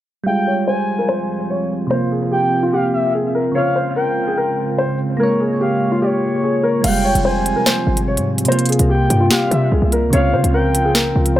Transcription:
0.24 F3 G3 G#3 C4 F4 F5 G5
0.30 F4
0.47 C#5
0.67 C5 G#5
0.98 A#4
1.09 C5
1.50 C#5
1.87 C3 A#3 C5
1.91 A#3 F4
2.11 G#4
2.32 G4 G5
2.63 F4
2.73 G4 F5
2.94 E5
3.14 G#4
3.35 A#4
3.52 C#3 G#3 C4 F4 C#5 F5
3.58 F4
3.76 C5
3.96 A#4 G5
4.27 G#4
4.37 A#4
4.78 C5
5.17 G#3 A#3 F4 A#4
5.23 C#5
5.40 G#4
5.61 G4 F5
5.92 F4
6.02 G4 C#5
6.43 G#4
6.63 A#4
6.82 F1 C3 F3 G#3 C4 F4 F5 G5, closed hi-hat, crash
6.88 G3
7.05 C#5
7.15 F1, closed hi-hat
7.25 C5 G#5
7.46 closed hi-hat
7.56 A#4
7.66 C5, snare, closed hi-hat
7.87 G#1
7.97 closed hi-hat
8.08 C#5
8.17 G#2, closed hi-hat
8.38 closed hi-hat
8.45 C3 G3 A#3 F4 C5, closed hi-hat
8.52 F4, closed hi-hat
8.59 closed hi-hat
8.66 closed hi-hat
8.69 G#4, closed hi-hat
8.72 closed hi-hat
8.79 C2, closed hi-hat
8.89 G4 G5
9.10 G2, closed hi-hat
9.21 F4
9.31 G4 F5, snare, closed hi-hat
9.51 C3 E5, closed hi-hat
9.72 C2 G#4
9.82 C2
9.92 A#4, closed hi-hat
10.03 C#2
10.11 C#2 C#3 F3 C4 F4 C#5 F5, closed hi-hat
10.17 F4
10.33 C#3 C5
10.44 C#2, closed hi-hat
10.54 A#4 G5
10.75 closed hi-hat
10.85 G#4
10.95 A#4, snare, closed hi-hat
11.16 C#2
11.26 closed hi-hat
11.36 C5

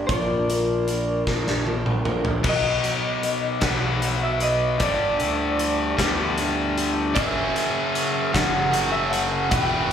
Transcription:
0.07 A#1 A#2 F3 A#3 D5, kick, closed hi-hat
0.12 D4 F4 A#4
0.48 A#3 D4 F4 A#4, closed hi-hat
0.87 A#3 D4 F4 A#4, closed hi-hat
1.27 A#1 A#3 D4 F4 A#4, kick, snare
1.47 snare
1.66 A#3 D4 F4 A#4, high tom
1.86 mid tom
2.05 A#1 A#3 D4 F4 A#4, mid tom
2.25 floor tom
2.43 B1 B2 F#3 B3, kick, crash
2.49 D#5
2.83 F#3, closed hi-hat
3.23 B3, closed hi-hat
3.60 B1 B2 F#3 B3 D#4 F#5, kick, snare, closed hi-hat
4.02 F#4, closed hi-hat
4.23 E5
4.40 B4 D#5, closed hi-hat
4.78 G1 G2 D3 G3 D5, kick, closed hi-hat
5.19 D2 D3, closed hi-hat
5.59 G3, closed hi-hat
5.97 D2 G2 D3 G3 B3, kick, snare, closed hi-hat
6.38 D4, closed hi-hat
6.78 G4, closed hi-hat
7.14 F#1 F#2 C#3 F#3 A#3 C#4 F#4 E5, kick, closed hi-hat
7.56 closed hi-hat
7.95 closed hi-hat
8.32 F#1 F#2 C#3 F#3 F#5, kick, snare, closed hi-hat
8.71 F#2 C#3 F#3 A#3 C#4 F#4, closed hi-hat
8.92 E5
9.11 F#5, closed hi-hat
9.49 E1 E2 B2 E3 G3 B3 E4 G5, kick, closed hi-hat

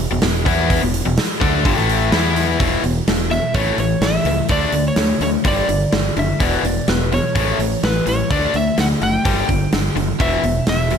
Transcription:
0.11 E1 E2 B2
0.22 E1 E2 B2, snare, open hi-hat
0.45 E2 E3 B3 E4, kick, open hi-hat
0.70 kick, open hi-hat
0.82 E1 E2 B2
0.94 open hi-hat
1.05 E1 E2 B2
1.18 snare, open hi-hat
1.40 D2 D3 A3 D4, kick, open hi-hat
1.64 G1 G2 D3, kick, open hi-hat
1.76 A1 A2 E3 A3
1.89 open hi-hat
2.12 E2 E3 B3 E4, snare, open hi-hat
2.36 open hi-hat
2.59 E1 E2 B2 E3, kick, open hi-hat
2.84 E1 E2 B2, open hi-hat
3.07 E1 E2 B2, snare, open hi-hat
3.30 E2 B2 E5, open hi-hat
3.54 A1 A2 E3 A3 C#5, kick, open hi-hat
3.78 A1 A2 E3 C#5, open hi-hat
4.01 A1 A2 E3 E5, snare, open hi-hat
4.25 C#2 A2 E3, open hi-hat
4.49 D2 D3 A3 D4 D5, kick, open hi-hat
4.72 D2 D3 A3, open hi-hat
4.88 C#5
4.96 D2 D3 A3, snare, open hi-hat
5.20 D2 D3 A3 C#5, open hi-hat
5.44 G1 G2 D3 G3 D5, kick, open hi-hat
5.69 G1 G2 D3, open hi-hat
5.93 G1 G2 D3, snare, open hi-hat
6.16 F#1 G2 D3 E5, open hi-hat
6.40 E1 E2 B2 E3 D5, kick, open hi-hat
6.55 B4
6.63 E1 E2 B2 D5, open hi-hat
6.88 E1 E2 B2 B4, snare, open hi-hat
7.12 E2 B2 C#5, open hi-hat
7.35 A1 A2 E3 A3, kick, open hi-hat
7.59 A1 A2 E3, open hi-hat
7.83 A1 A2 E3 B4, snare, open hi-hat
8.06 A1 A2 E3 C#5, open hi-hat
8.31 D2 D3 A3 D4 D5, kick, open hi-hat
8.54 D2 D3 A3 E5, open hi-hat
8.78 D2 D3 A3 F#5, snare, open hi-hat
9.01 F#1 D3 A3 G5, open hi-hat
9.25 G1 G2 D3 G3, kick, open hi-hat
9.49 G1 G2 D3, kick, open hi-hat
9.72 G1 G2 D3, snare, open hi-hat
9.96 F#1 G2 D3, open hi-hat
10.20 E1 E2 B2 E3 E5, kick, open hi-hat
10.43 E1 E2 B2, open hi-hat
10.67 E1 E2 B2 E5, snare, open hi-hat
10.91 E2 B2, open hi-hat

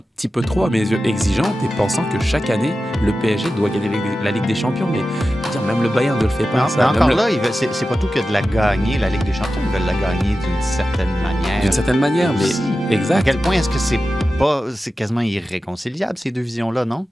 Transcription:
0.41 C3 G3 A3 A4 G5 A5, kick
0.46 B3 E4
0.94 C4
1.21 kick
1.44 A4, clap
1.71 B4
1.94 G4
2.21 kick
2.44 C4
2.92 C3 G3 A3 B3 E4 B4, kick
3.44 G4, clap
3.94 B4
4.40 C3 G3 A#3 C5 D6
4.46 D3 C4 F4
4.94 D4
5.21 kick
5.44 C5, clap
5.94 G4
6.21 kick
6.44 D4
6.94 C5, kick
7.44 G4, clap
7.94 A#4, kick
8.21 C5
8.40 A1 C3 G3 A3 A4 A5, kick
8.46 B3 D4
8.55 E4
8.94 A1 C4
9.21 A1, kick
9.44 B4, clap
9.94 G4
10.21 A1, kick
10.44 C4
10.71 C2
10.94 A1 B4, kick
11.21 G3 E4
11.44 B3 F4 G4, clap
11.71 C4 G4 A4
11.94 B3 G4 A4
12.21 G3 E4 B4
12.40 D3 G3 A#3 C5 D6
12.46 C4 F4
12.94 D4
13.21 A#1, kick
13.44 A#4, clap
13.71 C5
13.94 G4
14.21 D2, kick

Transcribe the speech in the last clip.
petit peu trop, à mes yeux, exigeante et pensant que chaque année, le PSG doit gagner la Ligue- des Champions. Mais je veux dire, même le Bayern ne le fait pas. Mais, en- ça. mais Même encore le- là, veulent- c'est pas tout que de la gagner, la Ligue des Champions. Ils veulent la gagner d'une certaine manière. D'une certaine manière, mais aussi. À exact. quel point est-ce que c'est c'est quasiment irréconciliable ces deux visions-là, non?